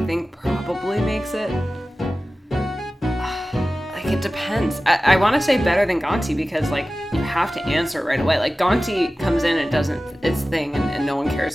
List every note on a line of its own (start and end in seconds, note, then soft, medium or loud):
0.00 0.15 F#1 medium
0.00 0.15 A3 medium
0.00 0.15 C#4 medium
0.00 0.15 F#4 medium
0.44 0.67 C#2 loud
0.44 0.54 C#3 medium
0.44 0.54 F#3 loud
0.44 0.67 A3 medium
0.44 0.54 A3 medium
0.44 0.67 C#4 medium
0.44 0.55 C#4 medium
0.44 0.70 F4 medium
0.44 0.67 F#4 loud
0.44 0.55 F#4 medium
0.44 0.70 F5 medium
0.71 0.95 F#4 medium
0.71 0.99 F#5 loud
0.97 1.19 B1 medium
0.97 1.06 B2 medium
0.97 1.06 D3 medium
0.97 1.19 B3 medium
0.97 1.06 B3 medium
0.97 1.19 D4 medium
0.97 1.06 D4 medium
0.97 1.46 D4 medium
0.97 1.19 F#4 medium
0.97 1.07 F#4 loud
0.97 1.47 D5 medium
1.48 1.70 F#1 medium
1.48 1.57 B2 medium
1.48 1.58 D3 medium
1.48 1.58 B3 medium
1.48 1.70 B3 medium
1.48 1.86 B3 medium
1.48 1.70 D4 medium
1.48 1.58 D4 medium
1.48 1.71 F#4 loud
1.48 1.58 F#4 loud
1.52 1.87 B4 medium
1.99 2.22 F#1 medium
1.99 2.09 C#3 loud
1.99 2.09 E3 loud
1.99 2.09 A#3 loud
1.99 2.22 A#3 medium
1.99 2.09 C#4 loud
1.99 2.22 E4 medium
1.99 2.09 F#4 loud
1.99 2.22 F#4 medium
2.51 2.73 C#2 loud
2.51 2.60 C#3 loud
2.51 2.60 E3 medium
2.51 2.60 A#3 loud
2.51 2.73 A#3 medium
2.51 2.60 C#4 loud
2.51 2.73 E4 medium
2.51 2.60 F#4 medium
2.51 2.73 F#4 loud
2.51 2.76 F#4 medium
2.51 2.79 F#5 loud
2.78 2.89 G#4 medium
2.78 2.90 G#5 loud
3.02 3.24 B1 loud
3.02 3.11 B2 medium
3.02 3.11 F#3 loud
3.02 3.11 B3 loud
3.02 3.25 B3 medium
3.02 3.11 D#4 loud
3.02 3.25 D#4 medium
3.02 3.12 F#4 loud
3.02 3.51 F#4 medium
3.02 3.25 F#4 medium
3.02 3.51 F#5 loud
3.53 3.75 F#1 loud
3.53 3.62 B2 medium
3.53 3.62 F#3 medium
3.53 3.62 B3 loud
3.53 3.76 B3 medium
3.53 3.63 D#4 medium
3.53 3.76 D#4 medium
3.53 4.02 D#4 medium
3.53 3.63 F#4 loud
3.53 3.76 F#4 loud
3.53 4.02 D#5 medium
4.04 4.26 F#1 medium
4.04 4.13 C#3 medium
4.04 4.14 F#3 loud
4.04 4.14 A3 loud
4.04 4.27 A3 medium
4.04 4.14 C#4 medium
4.04 4.29 C#4 medium
4.04 4.27 C#4 medium
4.04 4.14 F#4 loud
4.04 4.27 F#4 medium
4.04 4.29 C#5 loud
4.32 4.79 D4 medium
4.32 4.79 D5 medium
4.55 4.78 C#2 loud
4.55 4.65 C#3 medium
4.55 4.65 F#3 medium
4.55 4.65 A3 loud
4.55 4.78 A3 medium
4.55 4.65 C#4 medium
4.55 4.78 C#4 medium
4.55 4.65 F#4 loud
4.55 4.78 F#4 medium
5.06 5.29 G#1 loud
5.06 5.16 B2 loud
5.06 5.16 D3 loud
5.06 5.16 G#3 loud
5.06 5.16 B3 loud
5.06 5.29 B3 medium
5.06 5.29 D4 medium
5.06 5.32 F#4 medium
5.06 5.16 G#4 loud
5.06 5.29 G#4 loud
5.06 5.34 F#5 medium
5.33 5.81 G#4 medium
5.33 5.82 G#5 loud
5.57 5.80 D2 medium
5.57 5.67 B2 medium
5.57 5.67 D3 medium
5.57 5.67 G#3 medium
5.57 5.68 B3 loud
5.57 5.80 B3 medium
5.57 5.81 D4 medium
5.57 5.68 G#4 loud
5.57 5.81 G#4 medium
5.83 6.08 B1 medium
6.09 6.31 C#2 loud
6.09 6.19 C#3 medium
6.09 6.19 F3 loud
6.09 6.32 G#3 medium
6.09 6.19 G#3 loud
6.09 6.32 C#4 medium
6.09 6.19 C#4 loud
6.09 6.32 F4 medium
6.09 6.19 F4 medium
6.60 6.82 G#1 loud
6.60 6.70 C#3 medium
6.60 6.70 F3 medium
6.60 6.83 G#3 medium
6.60 6.71 G#3 medium
6.60 6.71 C#4 loud
6.60 6.83 C#4 medium
6.60 6.83 F4 medium
6.60 6.71 F4 medium
6.60 6.86 F#4 medium
6.60 6.86 F#5 medium
6.88 7.12 G#4 medium
6.88 7.12 G#5 loud
7.12 7.34 C#2 loud
7.12 7.22 C#3 loud
7.12 7.22 F3 medium
7.12 7.22 G#3 loud
7.12 7.35 G#3 medium
7.12 7.22 C#4 loud
7.12 7.35 C#4 medium
7.12 7.22 F4 medium
7.12 7.35 F4 medium
7.12 7.88 F4 medium
7.12 7.88 F5 medium
7.64 7.86 G#1 medium
7.64 7.74 C#3 medium
7.64 7.74 F3 medium
7.64 7.87 G#3 medium
7.64 7.74 G#3 medium
7.64 7.87 C#4 medium
7.64 7.74 C#4 medium
7.64 7.74 F4 medium
7.64 7.87 F4 medium
8.16 8.38 F#1 medium
8.16 8.26 C#3 loud
8.16 8.26 F#3 loud
8.16 8.39 A3 medium
8.16 8.26 A3 medium
8.16 8.39 C#4 medium
8.16 8.26 C#4 medium
8.16 8.39 F#4 medium
8.16 8.26 F#4 loud
8.68 8.90 C#2 medium
8.68 8.78 C#3 medium
8.68 8.78 F#3 medium
8.68 8.90 A3 medium
8.68 8.78 A3 medium
8.68 8.90 C#4 medium
8.68 8.78 C#4 medium
8.68 8.93 F4 medium
8.68 8.90 F#4 medium
8.68 8.78 F#4 medium
8.68 8.96 F5 medium
8.95 9.07 F#4 medium
8.95 9.07 F#5 loud
9.19 9.41 B1 medium
9.19 9.29 B2 medium
9.19 9.29 D3 loud
9.19 9.41 B3 medium
9.19 9.29 B3 medium
9.19 9.42 D4 medium
9.19 9.29 D4 loud
9.19 9.68 D4 medium
9.19 9.42 F#4 medium
9.19 9.29 F#4 loud
9.19 9.69 D5 loud
9.70 9.93 F#1 loud
9.70 9.80 B2 medium
9.70 9.81 D3 medium
9.70 9.92 B3 medium
9.70 9.81 B3 medium
9.70 9.78 B3 medium
9.70 9.92 D4 medium
9.70 9.81 D4 medium
9.70 9.93 F#4 medium
9.70 9.81 F#4 medium
9.70 9.79 B4 medium
9.78 9.85 C#4 medium
9.78 9.86 C#5 medium
9.86 10.09 B3 medium
9.86 10.10 B4 medium
9.97 10.22 B1 medium
10.23 10.44 C#2 loud
10.23 10.32 C#3 medium
10.23 10.32 F#3 loud
10.23 10.44 A3 medium
10.23 10.32 A3 medium
10.23 10.44 C#4 medium
10.23 10.32 C#4 loud
10.23 10.45 F#4 medium
10.23 10.32 F#4 loud
10.73 10.95 C#2 loud
10.73 10.83 C#3 loud
10.73 10.83 F#3 medium
10.73 10.95 A3 medium
10.73 10.83 A3 medium
10.73 10.96 C#4 medium
10.73 10.83 C#4 medium
10.73 10.96 F#4 loud
10.73 10.98 F#4 medium
10.73 10.83 F#4 loud
10.73 11.00 F#5 loud
10.99 11.11 G#4 medium
10.99 11.11 G#5 loud
11.25 11.46 D2 loud
11.25 11.34 D3 medium
11.25 11.46 A3 medium
11.25 11.34 A3 medium
11.25 11.47 D4 medium
11.25 11.34 D4 loud
11.25 11.47 F#4 medium
11.25 11.49 F#4 medium
11.25 11.34 F#4 loud
11.25 11.49 F#5 loud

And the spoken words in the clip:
think, probably makes it. Like it depends. I, I want to say better than Gonti because like you have to answer it right away. Like Gonti comes in and doesn't its thing and, and no one cares